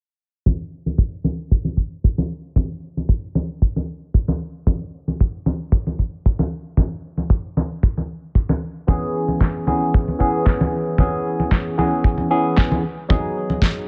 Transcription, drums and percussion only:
0.46 kick, high conga
0.86 high conga
0.98 kick
1.24 high conga
1.51 kick
1.65 high conga
1.77 kick
2.04 kick
2.18 high conga
2.56 kick, high conga
2.97 high conga
3.09 kick
3.35 high conga
3.62 kick
3.76 high conga
4.14 kick
4.28 high conga
4.67 kick, high conga
5.08 high conga
5.20 kick
5.46 high conga
5.72 kick
5.87 high conga
5.99 kick
6.26 kick
6.39 high conga
6.77 kick, high conga
7.17 high conga
7.30 kick
7.57 high conga
7.83 kick
7.97 high conga
8.35 kick
8.49 high conga
8.88 kick, high conga
9.28 high conga
9.41 kick, snare
9.67 high conga
9.94 kick
10.08 high conga
10.20 kick
10.46 kick, snare
10.61 high conga
10.98 kick, high conga
11.40 high conga
11.51 kick, snare
11.79 high conga
12.04 kick
12.18 high conga
12.57 kick, snare
12.72 high conga
13.10 kick, high conga
13.50 high conga
13.62 kick, snare

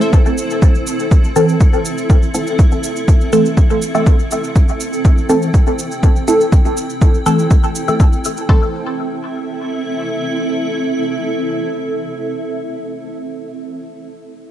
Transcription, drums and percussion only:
0.01 cabasa
0.13 kick, cabasa
0.26 cabasa
0.38 cabasa
0.50 cabasa
0.62 kick, cabasa
0.75 cabasa
0.87 cabasa
1.00 cabasa
1.11 kick, cabasa
1.24 cabasa
1.36 cabasa
1.49 cabasa
1.60 kick, cabasa
1.73 cabasa
1.85 cabasa
1.98 cabasa
2.10 kick, cabasa
2.22 cabasa
2.34 cabasa
2.47 cabasa
2.59 kick, cabasa
2.72 cabasa
2.83 cabasa
2.96 cabasa
3.08 kick, cabasa
3.21 cabasa
3.33 cabasa
3.45 cabasa
3.57 kick, cabasa
3.70 cabasa
3.82 cabasa
3.95 cabasa
4.06 kick, cabasa
4.19 cabasa
4.31 cabasa
4.44 cabasa
4.56 kick, cabasa
4.68 cabasa
4.80 cabasa
4.93 cabasa
5.05 kick, cabasa
5.18 cabasa
5.29 cabasa
5.42 cabasa
5.54 kick, cabasa
5.67 cabasa
5.79 cabasa
5.91 cabasa
6.03 kick, cabasa
6.16 cabasa
6.28 cabasa
6.41 cabasa
6.52 kick, cabasa
6.65 cabasa
6.77 cabasa
6.90 cabasa
7.02 kick, cabasa
7.14 cabasa
7.26 cabasa
7.39 cabasa
7.51 kick, cabasa
7.63 cabasa
7.75 cabasa
7.88 cabasa
8.00 kick, cabasa
8.13 cabasa
8.24 cabasa
8.37 cabasa
8.49 kick

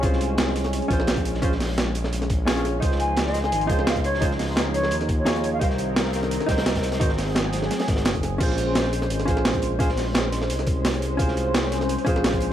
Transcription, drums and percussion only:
0.03 kick, closed hi-hat
0.13 snare
0.21 closed hi-hat
0.38 snare, closed hi-hat
0.47 snare
0.55 snare, closed hi-hat
0.64 snare, closed hi-hat
0.73 closed hi-hat
0.82 closed hi-hat
0.91 kick, closed hi-hat
1.00 snare
1.07 snare, closed hi-hat
1.17 kick, closed hi-hat
1.25 closed hi-hat
1.34 snare
1.42 kick, closed hi-hat
1.52 snare
1.60 snare, closed hi-hat, open hi-hat
1.78 snare, closed hi-hat
1.95 closed hi-hat
2.04 snare
2.13 closed hi-hat
2.22 snare, closed hi-hat
2.30 kick, closed hi-hat
2.48 snare, closed hi-hat
2.57 closed hi-hat
2.65 snare, closed hi-hat
2.82 kick, closed hi-hat
2.91 snare
3.00 closed hi-hat
3.17 snare, closed hi-hat
3.27 snare
3.34 snare, closed hi-hat
3.44 snare, closed hi-hat
3.52 closed hi-hat
3.61 closed hi-hat
3.70 kick, closed hi-hat
3.79 snare
3.87 snare, closed hi-hat
3.96 kick, closed hi-hat
4.04 closed hi-hat
4.14 snare
4.22 kick, closed hi-hat
4.31 snare
4.39 snare, closed hi-hat, open hi-hat
4.56 snare, closed hi-hat
4.74 closed hi-hat
4.83 snare
4.91 closed hi-hat
5.01 snare, closed hi-hat
5.09 kick, closed hi-hat
5.26 snare, closed hi-hat
5.36 closed hi-hat
5.44 closed hi-hat
5.61 kick, closed hi-hat
5.70 snare
5.78 closed hi-hat
5.96 snare, closed hi-hat
6.05 snare
6.13 snare, closed hi-hat
6.23 snare, closed hi-hat
6.31 closed hi-hat
6.40 snare, closed hi-hat
6.49 kick, snare, closed hi-hat
6.58 snare, closed hi-hat
6.66 snare, closed hi-hat
6.75 kick, snare, closed hi-hat
6.83 snare, closed hi-hat
6.92 snare, closed hi-hat
7.01 kick, closed hi-hat
7.09 snare
7.18 snare, closed hi-hat, open hi-hat
7.35 snare, closed hi-hat
7.53 snare, closed hi-hat
7.62 snare
7.71 snare, closed hi-hat
7.79 snare, closed hi-hat
7.88 kick, snare, closed hi-hat
7.96 snare, closed hi-hat
8.05 snare, closed hi-hat
8.15 kick, snare, closed hi-hat
8.23 snare, closed hi-hat
8.41 kick, closed hi-hat, crash
8.49 snare
8.58 closed hi-hat
8.75 snare, closed hi-hat
8.84 snare
8.93 closed hi-hat
9.02 snare, closed hi-hat
9.10 closed hi-hat
9.20 snare, closed hi-hat
9.28 kick, closed hi-hat
9.37 snare
9.45 snare, closed hi-hat
9.54 kick, closed hi-hat
9.62 closed hi-hat
9.80 kick, closed hi-hat
9.89 snare
9.97 snare, closed hi-hat, open hi-hat
10.15 snare, closed hi-hat
10.32 snare, closed hi-hat
10.41 snare
10.50 closed hi-hat
10.59 snare, closed hi-hat
10.67 kick, closed hi-hat
10.85 snare, closed hi-hat
10.94 closed hi-hat
11.02 closed hi-hat
11.19 kick, closed hi-hat
11.28 snare
11.37 closed hi-hat
11.54 snare, closed hi-hat
11.64 snare
11.71 snare, closed hi-hat
11.81 snare, closed hi-hat
11.89 closed hi-hat
11.99 closed hi-hat
12.06 kick, closed hi-hat
12.16 snare
12.24 snare, closed hi-hat
12.33 kick, closed hi-hat
12.41 closed hi-hat

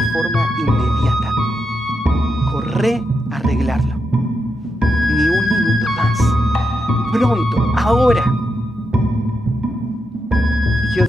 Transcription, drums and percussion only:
0.34 taiko low-mid
0.50 taiko high
0.68 taiko, taiko low-mid, taiko high, high woodblock
1.02 taiko low-mid, high woodblock
1.20 taiko high
1.37 taiko low-mid, taiko high, high woodblock
1.89 taiko high
2.06 taiko, taiko mid, taiko high, high woodblock
2.41 taiko mid
2.59 taiko high
2.75 taiko mid, taiko high, high woodblock
3.10 taiko mid
3.26 taiko high
3.44 taiko, taiko mid, taiko high, high woodblock
3.79 taiko mid, high woodblock
3.96 taiko high
4.12 taiko mid, taiko high, high woodblock
4.65 taiko high
4.82 taiko, taiko low-mid, taiko high, high woodblock
5.34 taiko low-mid, taiko high
5.50 taiko high, high woodblock
5.68 taiko low-mid
6.02 taiko low-mid, taiko high
6.20 taiko, taiko low-mid, taiko high, high woodblock
6.54 taiko rim, high woodblock
6.72 taiko high
6.88 taiko low-mid, taiko high, high woodblock
7.24 taiko low-mid
7.40 taiko high
7.57 taiko, taiko low-mid, taiko mid, taiko high, high woodblock
7.92 taiko low-mid, taiko mid
8.08 taiko low-mid, taiko mid, taiko high
8.25 taiko low-mid, taiko mid, taiko high, high woodblock
8.78 taiko high
8.94 taiko, taiko low-mid, taiko mid, taiko high, high woodblock
9.29 high woodblock
9.46 taiko low-mid, taiko mid, taiko high
9.63 taiko high, high woodblock
9.81 taiko high
10.15 taiko high
10.31 taiko, taiko low-mid, taiko high, high woodblock
10.66 taiko low-mid
10.83 taiko high
11.00 taiko low-mid, taiko high, high woodblock

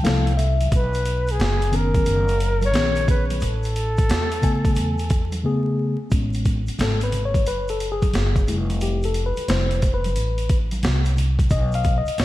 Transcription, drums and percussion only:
0.05 snare, closed hi-hat, shaker
0.26 closed hi-hat, shaker
0.39 closed hi-hat, low conga, shaker
0.61 closed hi-hat, high conga, shaker
0.72 kick, closed hi-hat, shaker
0.93 closed hi-hat, shaker
1.05 closed hi-hat, shaker
1.27 closed hi-hat, shaker
1.39 snare, closed hi-hat, low conga, shaker
1.61 closed hi-hat, shaker
1.72 closed hi-hat, low conga, shaker
1.95 kick, closed hi-hat, high conga, shaker
2.06 closed hi-hat, high conga, shaker
2.28 closed hi-hat, shaker
2.40 closed hi-hat, shaker
2.61 closed hi-hat, high conga, shaker
2.74 snare, closed hi-hat, shaker
2.95 closed hi-hat, shaker
3.08 kick, closed hi-hat, low conga, shaker
3.30 closed hi-hat, high conga, shaker
3.40 closed hi-hat, shaker
3.63 closed hi-hat, shaker
3.75 closed hi-hat, shaker
3.97 kick, closed hi-hat, shaker
4.10 snare, closed hi-hat, low conga, shaker
4.31 closed hi-hat, shaker
4.42 kick, closed hi-hat, low conga, shaker
4.65 kick, closed hi-hat, high conga, shaker
4.75 closed hi-hat, high conga, shaker
4.98 closed hi-hat, shaker
5.09 kick, closed hi-hat, shaker
5.32 closed hi-hat, high conga, shaker
6.11 kick, closed hi-hat, shaker
6.33 closed hi-hat, shaker
6.45 kick, closed hi-hat, shaker
6.67 closed hi-hat, shaker
6.79 snare, closed hi-hat, low conga, shaker
7.00 closed hi-hat, shaker
7.12 closed hi-hat, low conga, shaker
7.34 kick, closed hi-hat, high conga, shaker
7.46 closed hi-hat, shaker
7.68 closed hi-hat, shaker
7.80 closed hi-hat, shaker
8.02 kick, closed hi-hat, high conga, shaker
8.13 snare, closed hi-hat, shaker
8.36 kick, closed hi-hat, shaker
8.48 closed hi-hat, low conga, shaker
8.70 closed hi-hat, high conga, shaker
8.80 closed hi-hat, shaker
9.03 closed hi-hat, shaker
9.14 closed hi-hat, shaker
9.36 closed hi-hat, shaker
9.48 snare, closed hi-hat, low conga, shaker
9.71 closed hi-hat, shaker
9.82 kick, closed hi-hat, low conga, shaker
10.04 closed hi-hat, high conga, shaker
10.16 closed hi-hat, shaker
10.38 closed hi-hat, shaker
10.49 kick, closed hi-hat, shaker
10.71 closed hi-hat, high conga, shaker
10.83 snare, closed hi-hat, shaker
11.05 closed hi-hat, shaker
11.17 closed hi-hat, low conga, shaker
11.39 kick, closed hi-hat, high conga, shaker
11.50 kick, closed hi-hat, shaker
11.72 closed hi-hat, shaker
11.83 kick, closed hi-hat, shaker
12.06 closed hi-hat, shaker
12.18 snare, closed hi-hat, low conga, shaker

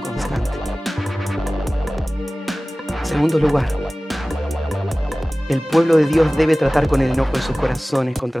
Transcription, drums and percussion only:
0.05 closed hi-hat
0.25 cross-stick, closed hi-hat
0.36 kick
0.45 closed hi-hat
0.66 closed hi-hat
0.86 snare, closed hi-hat
1.06 cross-stick, closed hi-hat
1.26 closed hi-hat
1.47 cross-stick, closed hi-hat
1.67 kick, closed hi-hat
1.87 cross-stick, closed hi-hat
1.98 kick
2.07 closed hi-hat
2.28 closed hi-hat
2.48 snare, closed hi-hat
2.68 closed hi-hat
2.79 cross-stick
2.89 closed hi-hat
3.09 closed hi-hat
3.29 closed hi-hat
3.49 cross-stick, closed hi-hat
3.60 kick
3.70 closed hi-hat
3.90 closed hi-hat
4.10 snare, closed hi-hat
4.31 cross-stick, closed hi-hat
4.51 closed hi-hat
4.71 cross-stick, closed hi-hat
4.91 kick, closed hi-hat
5.12 cross-stick, closed hi-hat
5.22 kick
5.32 closed hi-hat
5.52 closed hi-hat
5.73 snare, closed hi-hat
5.93 closed hi-hat
6.04 cross-stick
6.13 closed hi-hat
6.33 closed hi-hat
6.54 closed hi-hat
6.74 cross-stick, closed hi-hat
6.85 kick
6.94 closed hi-hat
7.14 kick, closed hi-hat
7.35 snare, closed hi-hat
7.45 cross-stick
7.55 cross-stick, closed hi-hat
7.75 closed hi-hat
7.95 cross-stick, closed hi-hat
8.16 kick, closed hi-hat, crash

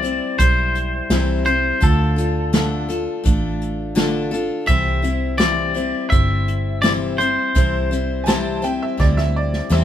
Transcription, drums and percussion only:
0.04 closed hi-hat
0.40 kick, closed hi-hat
0.75 closed hi-hat
1.10 snare, closed hi-hat
1.46 closed hi-hat
1.82 kick, closed hi-hat
2.18 closed hi-hat
2.54 snare, closed hi-hat
2.90 closed hi-hat
3.25 kick, closed hi-hat
3.62 closed hi-hat
3.97 snare, closed hi-hat
4.34 closed hi-hat
4.68 kick, closed hi-hat
5.04 closed hi-hat
5.40 snare, closed hi-hat
5.77 closed hi-hat
6.12 kick, closed hi-hat
6.48 closed hi-hat
6.84 snare, closed hi-hat
7.20 closed hi-hat
7.56 kick, closed hi-hat
7.92 closed hi-hat
8.28 snare, closed hi-hat
8.64 closed hi-hat
8.99 kick, snare
9.18 snare
9.53 snare
9.71 snare

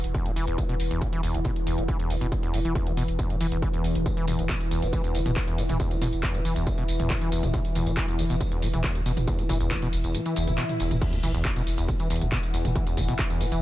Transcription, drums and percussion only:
0.04 closed hi-hat
0.14 kick, closed hi-hat
0.26 closed hi-hat
0.36 open hi-hat
0.47 closed hi-hat
0.58 kick, closed hi-hat
0.69 closed hi-hat
0.80 open hi-hat
0.91 closed hi-hat
1.01 kick, closed hi-hat
1.13 closed hi-hat
1.23 open hi-hat
1.34 closed hi-hat
1.45 kick, closed hi-hat
1.56 closed hi-hat
1.67 open hi-hat
1.78 closed hi-hat
1.88 kick, closed hi-hat
2.00 closed hi-hat
2.10 open hi-hat
2.21 closed hi-hat
2.32 kick, closed hi-hat
2.43 closed hi-hat
2.54 open hi-hat
2.65 closed hi-hat
2.75 kick, closed hi-hat
2.87 closed hi-hat
2.97 open hi-hat
3.08 closed hi-hat
3.19 kick, closed hi-hat
3.30 closed hi-hat
3.41 open hi-hat
3.52 closed hi-hat
3.62 kick, closed hi-hat
3.74 closed hi-hat
3.84 open hi-hat
3.95 closed hi-hat
4.06 kick, closed hi-hat, tambourine
4.17 closed hi-hat, tambourine
4.28 mid tom, open hi-hat, tambourine
4.39 closed hi-hat, tambourine
4.49 kick, clap, closed hi-hat, tambourine
4.61 closed hi-hat, tambourine
4.71 open hi-hat, tambourine
4.82 closed hi-hat, tambourine
4.93 kick, closed hi-hat, tambourine
5.04 closed hi-hat, tambourine
5.15 open hi-hat, tambourine
5.26 closed hi-hat, mid tom, tambourine
5.36 kick, clap, closed hi-hat, tambourine
5.48 closed hi-hat, tambourine
5.58 open hi-hat, tambourine
5.69 closed hi-hat, mid tom, tambourine
5.80 kick, closed hi-hat, tambourine
5.91 closed hi-hat, tambourine
6.02 mid tom, open hi-hat, tambourine
6.13 closed hi-hat, tambourine
6.23 kick, clap, closed hi-hat, tambourine
6.34 closed hi-hat, tambourine
6.45 open hi-hat, tambourine
6.56 closed hi-hat, tambourine
6.67 kick, closed hi-hat, tambourine
6.78 closed hi-hat, tambourine
6.88 open hi-hat, tambourine
7.00 closed hi-hat, mid tom, tambourine
7.10 kick, clap, closed hi-hat, tambourine
7.21 closed hi-hat, tambourine
7.32 open hi-hat, tambourine
7.43 closed hi-hat, mid tom, tambourine
7.54 kick, closed hi-hat, tambourine
7.65 closed hi-hat, tambourine
7.75 mid tom, open hi-hat, tambourine
7.87 closed hi-hat, tambourine
7.97 kick, clap, closed hi-hat, tambourine
8.08 closed hi-hat, tambourine
8.19 open hi-hat, tambourine
8.30 closed hi-hat, tambourine
8.41 kick, closed hi-hat, tambourine
8.52 closed hi-hat, tambourine
8.62 open hi-hat, tambourine
8.73 closed hi-hat, mid tom, tambourine
8.84 kick, clap, closed hi-hat, tambourine
8.95 closed hi-hat, tambourine
9.06 open hi-hat, tambourine
9.17 closed hi-hat, mid tom, tambourine
9.28 kick, closed hi-hat, tambourine
9.39 closed hi-hat, tambourine
9.49 kick, mid tom, open hi-hat, tambourine
9.60 closed hi-hat, tambourine
9.71 kick, clap, closed hi-hat, tambourine
9.82 closed hi-hat, tambourine
9.93 open hi-hat, tambourine
10.04 closed hi-hat, tambourine
10.15 closed hi-hat, tambourine
10.26 closed hi-hat, tambourine
10.36 open hi-hat, tambourine
10.47 closed hi-hat, mid tom, tambourine
10.58 clap, closed hi-hat, tambourine
10.69 closed hi-hat, mid tom, tambourine
10.80 open hi-hat, tambourine
10.91 closed hi-hat, mid tom, tambourine
11.02 kick, closed hi-hat, crash, tambourine
11.13 closed hi-hat, tambourine
11.23 mid tom, open hi-hat, tambourine
11.34 closed hi-hat, tambourine
11.45 kick, clap, closed hi-hat, tambourine
11.56 closed hi-hat, tambourine
11.67 open hi-hat, tambourine
11.78 closed hi-hat, tambourine
11.88 kick, closed hi-hat, tambourine
12.00 closed hi-hat, tambourine
12.10 open hi-hat, tambourine
12.16 closed hi-hat
12.21 closed hi-hat, mid tom, tambourine
12.32 kick, clap, closed hi-hat, tambourine
12.43 closed hi-hat, tambourine
12.54 open hi-hat, tambourine
12.65 closed hi-hat, mid tom, tambourine
12.75 kick, closed hi-hat, tambourine
12.87 closed hi-hat, tambourine
12.97 kick, mid tom, open hi-hat, tambourine
13.08 closed hi-hat, tambourine
13.19 kick, clap, closed hi-hat, tambourine
13.30 closed hi-hat, tambourine
13.41 open hi-hat, tambourine
13.52 closed hi-hat, tambourine

